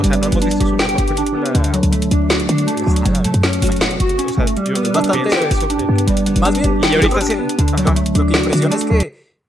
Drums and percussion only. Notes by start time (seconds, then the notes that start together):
0.04 closed hi-hat
0.13 closed hi-hat
0.23 closed hi-hat
0.32 closed hi-hat
0.42 closed hi-hat
0.51 closed hi-hat
0.60 closed hi-hat
0.79 snare, closed hi-hat
0.89 closed hi-hat
0.98 closed hi-hat
1.08 closed hi-hat
1.17 closed hi-hat
1.27 closed hi-hat
1.46 closed hi-hat
1.55 closed hi-hat
1.64 closed hi-hat
1.74 closed hi-hat
1.83 closed hi-hat
1.93 closed hi-hat
2.02 closed hi-hat
2.11 closed hi-hat
2.30 snare, closed hi-hat
2.40 closed hi-hat
2.49 closed hi-hat
2.58 closed hi-hat
2.68 closed hi-hat
2.77 closed hi-hat
2.96 closed hi-hat
3.06 closed hi-hat
3.15 closed hi-hat
3.24 closed hi-hat
3.34 closed hi-hat
3.43 snare, closed hi-hat
3.53 closed hi-hat
3.62 closed hi-hat, open hi-hat
3.67 closed hi-hat
3.72 closed hi-hat
3.76 closed hi-hat
3.81 snare, closed hi-hat
3.91 closed hi-hat
4.00 closed hi-hat
4.09 closed hi-hat
4.19 closed hi-hat
4.28 closed hi-hat
4.47 closed hi-hat
4.57 closed hi-hat
4.66 closed hi-hat
4.75 closed hi-hat
4.85 closed hi-hat
4.94 closed hi-hat
5.04 closed hi-hat
5.13 closed hi-hat
5.32 snare, closed hi-hat
5.42 closed hi-hat
5.51 closed hi-hat
5.60 closed hi-hat
5.70 closed hi-hat
5.79 closed hi-hat
5.98 closed hi-hat
6.08 closed hi-hat
6.17 closed hi-hat
6.26 closed hi-hat
6.36 closed hi-hat
6.45 closed hi-hat
6.55 closed hi-hat
6.64 closed hi-hat
6.83 snare, closed hi-hat
6.92 closed hi-hat
7.02 closed hi-hat
7.11 closed hi-hat
7.21 closed hi-hat
7.30 closed hi-hat
7.49 closed hi-hat
7.59 closed hi-hat
7.68 closed hi-hat
7.77 closed hi-hat
7.87 closed hi-hat
7.96 closed hi-hat
8.06 closed hi-hat
8.15 closed hi-hat
8.34 snare, closed hi-hat
8.44 closed hi-hat
8.53 closed hi-hat
8.62 closed hi-hat
8.72 closed hi-hat
8.81 closed hi-hat